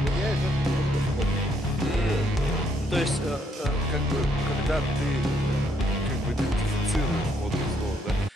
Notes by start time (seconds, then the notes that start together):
0.05 C#1 C#2, kick, crash
0.36 open hi-hat
0.65 snare, open hi-hat
0.94 open hi-hat
1.06 C#1 C#2
1.21 G1 G2, kick, open hi-hat
1.49 C#1 C#2, open hi-hat
1.62 C#1 C#2
1.78 C#1 C#2, open hi-hat
1.82 snare
1.92 G#1 G#2, kick
1.97 snare
2.09 open hi-hat
2.36 C#1 C#2, kick, open hi-hat
2.48 E1 E2
2.62 C#1 C#2, open hi-hat
2.92 C#1 C#2, open hi-hat
2.96 snare
3.08 C#1 C#2
3.24 open hi-hat
3.53 open hi-hat
3.65 D1 D2, kick
3.81 open hi-hat
4.10 snare, open hi-hat
4.23 C#1 C#2, kick, snare
4.38 snare, open hi-hat
4.65 C#1 C#2, kick, open hi-hat
4.96 open hi-hat
5.23 snare, open hi-hat
5.53 open hi-hat
5.65 C#1 C#2
5.79 G1 G2, kick, open hi-hat
6.08 C#1 C#2, open hi-hat
6.23 C#1 C#2
6.36 C#1 C#2, snare, open hi-hat
6.52 G#1 G#2, kick
6.67 open hi-hat
6.95 C#1 C#2, kick, open hi-hat
7.07 E1 E2, snare
7.22 C#1 C#2, open hi-hat
7.51 C#1 C#2, snare, open hi-hat
7.65 C#1 C#2
7.80 open hi-hat
8.09 G1 G2, kick, open hi-hat